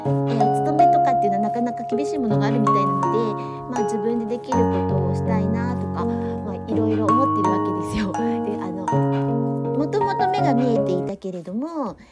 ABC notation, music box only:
X:1
M:3/4
L:1/8
Q:1/4=81
K:C#mix
V:1 name="Music box"
g f e2 z2 | z c' a2 g2 | a2 z4 | z c' a2 g2 |
a2 z4 |]